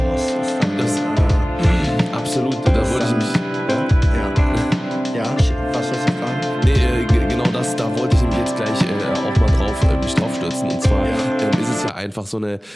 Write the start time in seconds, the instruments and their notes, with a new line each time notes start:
Already playing: string section C3 A3 D4 F4, horn section F3 D4 A4, tenor saxophone C4, vibraphone D4 A4 C5 E5 F5
0.28 closed hi-hat
0.48 closed hi-hat
0.62 tenor saxophone D4, snare, closed hi-hat
0.81 closed hi-hat
0.97 closed hi-hat
1.16 tenor saxophone E4, kick, closed hi-hat
1.29 kick, closed hi-hat
1.63 vibraphone D4 A4 C5 E5 F5, tenor saxophone D4, kick, closed hi-hat
1.84 closed hi-hat
1.99 snare, closed hi-hat
2.18 closed hi-hat
2.32 closed hi-hat
2.52 closed hi-hat
2.65 string section G3 E4, horn section G3 E4 B4, tenor saxophone C4, vibraphone D4 G4 D5 E5 G5, kick, closed hi-hat
3.00 tenor saxophone B3, closed hi-hat
3.21 closed hi-hat
3.34 snare, closed hi-hat
3.54 closed hi-hat
3.68 tenor saxophone C4, closed hi-hat
3.89 kick, closed hi-hat
4.02 kick, closed hi-hat
4.35 vibraphone C4 C5 D5 E5 G5, tenor saxophone D4, kick, closed hi-hat
4.57 closed hi-hat
4.72 snare, closed hi-hat
4.91 closed hi-hat
5.05 closed hi-hat
5.25 closed hi-hat
5.36 string section A3 D4 F4, horn section A3 F4 C5, vibraphone D4 A4 C5 E5 F5, kick, closed hi-hat
5.74 closed hi-hat
5.94 closed hi-hat
6.07 snare, closed hi-hat
6.27 closed hi-hat
6.42 closed hi-hat
6.62 kick, closed hi-hat
6.75 kick, closed hi-hat
7.08 vibraphone D4 A4 C5 E5 F5, kick, closed hi-hat
7.30 closed hi-hat
7.45 snare, closed hi-hat
7.64 closed hi-hat
7.78 closed hi-hat
7.97 closed hi-hat
8.11 horn section G3 E4 D5, string section G3 E4, vibraphone C4 C5 D5 E5 G5, kick, closed hi-hat
8.31 snare, closed hi-hat
8.46 closed hi-hat
8.66 closed hi-hat
8.80 snare, closed hi-hat
9.00 closed hi-hat
9.15 closed hi-hat
9.35 kick, closed hi-hat
9.48 kick, closed hi-hat
9.68 closed hi-hat
9.81 vibraphone C4 C5 D5 E5 G5, kick, closed hi-hat
10.03 closed hi-hat
10.17 snare, closed hi-hat
10.37 closed hi-hat
10.51 closed hi-hat
10.70 closed hi-hat
10.82 horn section F3 D4 A4, tenor saxophone C4, vibraphone D4 A4 C5 E5 F5, kick, closed hi-hat
10.86 string section C3 A3 D4 F4
11.19 closed hi-hat
11.39 closed hi-hat
11.53 tenor saxophone D4, snare, closed hi-hat
11.72 closed hi-hat